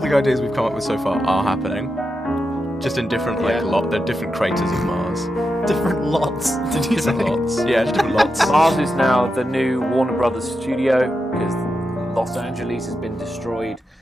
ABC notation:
X:1
M:4/4
L:1/8
Q:1/4=106
K:C#dor
V:1 name="Grand piano"
C,, G,, e G D,, D, d f | E,, E, c e E,, E, c e | [K:Eb] D,, D, B f D,, D, B f | E,, B,, B e E,, B,, B e |
G,, G, B e F,, C, c f | B,,, F,, d f B,,, F,, d f |]
V:2 name="Grand piano"
G,3 C ^B,3 D | C3 B, A, G, z2 | [K:Eb] F,3 B, A,3 C | B,3 F E2 G, F, |
G,3 C B,3 A, | F,6- F, z |]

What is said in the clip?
the ideas we've come up with so far are happening, just in different like Yeah. lot. They're different craters of Mars, Different lots. Did you different say? lots. Yeah, just different lots. Mars is now the new Warner Brothers studio because Los Angeles has been destroyed